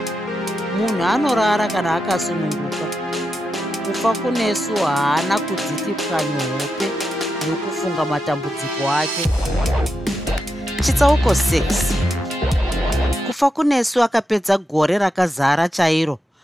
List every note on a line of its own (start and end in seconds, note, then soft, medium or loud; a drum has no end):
0.00 7.58 F3 medium
0.00 7.58 G#3 medium
0.00 7.58 C4 medium
0.00 0.19 G#4 medium
0.00 0.19 C5 loud
0.00 riser medium
0.07 closed hi-hat medium
0.27 1.01 G4 medium
0.27 1.01 A#4 loud
0.47 closed hi-hat medium
0.58 closed hi-hat soft
0.88 closed hi-hat medium
1.09 1.83 E4 medium
1.09 1.83 G4 loud
1.29 closed hi-hat medium
1.70 closed hi-hat medium
1.90 2.64 G#3 medium
1.90 2.64 F4 loud
2.11 closed hi-hat medium
2.21 closed hi-hat soft
2.51 closed hi-hat medium
2.72 3.46 F4 medium
2.72 3.46 G#4 loud
2.72 snare soft
2.92 closed hi-hat medium
3.13 snare medium
3.33 open hi-hat medium
3.54 4.27 E4 medium
3.54 4.27 G4 loud
3.54 snare medium
3.74 closed hi-hat medium
3.85 closed hi-hat soft
3.94 snare medium
4.15 closed hi-hat medium
4.35 5.09 C4 medium
4.35 5.09 E4 loud
4.35 snare medium
4.56 closed hi-hat medium
4.76 snare medium
4.96 open hi-hat medium
5.17 5.91 C4 medium
5.17 5.91 E4 loud
5.17 snare medium
5.37 closed hi-hat medium
5.48 closed hi-hat soft
5.58 snare medium
5.78 closed hi-hat medium
5.98 6.72 G#4 medium
5.98 6.72 C5 loud
5.98 snare medium
6.19 snare medium
6.19 closed hi-hat medium
6.39 snare medium
6.60 snare medium
6.60 open hi-hat medium
6.80 7.54 G4 medium
6.80 7.54 A#4 loud
6.80 snare medium
7.00 snare medium
7.00 closed hi-hat medium
7.11 closed hi-hat soft
7.21 snare medium
7.41 snare medium
7.41 closed hi-hat medium
7.62 8.36 F4 medium
7.62 8.36 G#4 loud
8.43 9.17 E4 medium
8.43 9.17 G4 loud
8.43 reverse cymbal medium
9.25 9.44 F1 medium
9.25 13.32 G#3 medium
9.25 13.32 C4 medium
9.25 13.32 F4 medium
9.25 kick loud
9.25 closed hi-hat medium
9.25 crash loud
9.25 impact medium
9.45 9.64 F1 medium
9.45 closed hi-hat medium
9.66 9.85 C2 medium
9.66 closed hi-hat medium
9.86 open hi-hat medium
10.07 finger snap medium
10.07 snare loud
10.07 closed hi-hat medium
10.27 10.36 F1 medium
10.27 10.35 F4 medium
10.27 10.35 C5 medium
10.27 10.35 F5 loud
10.27 closed hi-hat medium
10.38 finger snap medium
10.47 closed hi-hat medium
10.67 11.88 F4 medium
10.67 11.88 C5 medium
10.67 11.88 F5 medium
10.67 closed hi-hat soft
10.79 11.18 C2 loud
10.79 finger snap medium
10.88 kick loud
10.88 closed hi-hat medium
11.09 closed hi-hat medium
11.19 11.59 C2 loud
11.29 closed hi-hat medium
11.40 finger snap medium
11.49 kick medium
11.49 open hi-hat medium
11.60 11.79 F1 loud
11.70 snare loud
11.70 closed hi-hat medium
11.81 11.99 F1 loud
11.81 finger snap medium
11.90 11.98 F4 medium
11.90 11.98 C5 medium
11.90 11.98 F5 loud
11.90 snare medium
11.90 closed hi-hat medium
12.01 12.20 F2 loud
12.11 closed hi-hat medium
12.31 13.32 F4 medium
12.31 13.32 C5 medium
12.31 13.32 F5 medium
12.31 closed hi-hat medium
12.42 12.50 C2 loud
12.51 12.70 F1 loud
12.51 kick loud
12.51 closed hi-hat medium
12.72 12.91 F1 medium
12.72 closed hi-hat medium
12.92 13.11 C2 medium
12.92 closed hi-hat medium
13.13 open hi-hat medium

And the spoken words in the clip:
Munhu anorara kana akasununguka kufa kunesu haana kudzitipwanyo hope nokufunga matambudziko ake. Chitsauko 6 kufa kunesu akapedza gore rakazara chairo